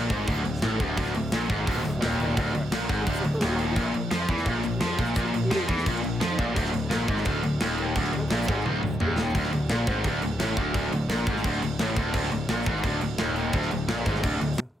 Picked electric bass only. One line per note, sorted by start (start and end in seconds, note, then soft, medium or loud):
0.10 0.26 G#1 medium
0.28 0.44 D1 loud
0.46 0.61 D1 medium
0.63 0.79 A1 loud
0.80 0.96 D1 loud
0.98 1.14 D1 loud
1.15 1.31 D1 medium
1.32 1.49 A#1 loud
1.49 1.66 G#1 loud
1.67 1.83 D1 loud
1.86 2.01 D1 medium
2.03 2.35 D#1 loud
2.37 2.53 D1 medium
2.55 2.71 D1 medium
2.72 2.88 A#1 medium
2.89 3.06 G#1 medium
3.07 3.23 D1 medium
3.24 3.40 D1 medium
3.42 3.74 D#1 medium
3.76 3.93 A#1 medium
3.94 4.10 A#1 medium
4.11 4.28 F2 medium
4.28 4.45 E2 medium
4.46 4.63 A#1 loud
4.64 4.81 A#1 medium
4.82 4.98 F2 medium
4.99 5.15 A#1 medium
5.16 5.33 A#1 medium
5.34 5.50 A#1 medium
5.52 5.68 F2 medium
5.69 5.85 E2 loud
5.86 6.02 A#1 medium
6.05 6.21 A#1 medium
6.22 6.38 F2 medium
6.39 6.55 A#1 medium
6.56 6.73 D1 medium
6.74 6.90 D1 medium
6.91 7.08 A#1 loud
7.08 7.25 G#1 loud
7.26 7.42 D1 medium
7.44 7.60 D1 medium
7.61 7.93 D#1 medium
7.96 8.12 D1 loud
8.14 8.30 D1 medium
8.31 8.47 A#1 loud
8.48 8.64 G#1 medium
8.66 8.82 D1 loud
8.83 8.99 D1 medium
9.00 9.33 D#1 medium
9.35 9.51 D1 medium
9.52 9.69 D1 medium
9.70 9.86 A#1 medium
9.87 10.04 G#1 medium
10.05 10.21 D1 medium
10.22 10.39 D1 medium
10.39 10.56 A1 loud
10.57 10.73 D1 loud
10.74 10.91 D1 loud
10.91 11.08 D1 medium
11.09 11.25 A#1 loud
11.27 11.43 G#1 medium
11.45 11.61 D1 medium
11.62 11.78 D1 medium
11.79 11.95 A1 medium
11.96 12.13 D1 medium
12.14 12.30 D1 loud
12.32 12.48 D1 medium
12.49 12.65 A#1 loud
12.66 12.83 G#1 loud
12.84 13.00 D1 medium
13.02 13.18 D1 medium
13.19 13.51 D#1 loud
13.53 13.70 D1 loud
13.71 13.87 D1 medium
13.88 14.05 A#1 loud
14.06 14.22 G#1 loud
14.23 14.40 D1 loud
14.41 14.57 D1 medium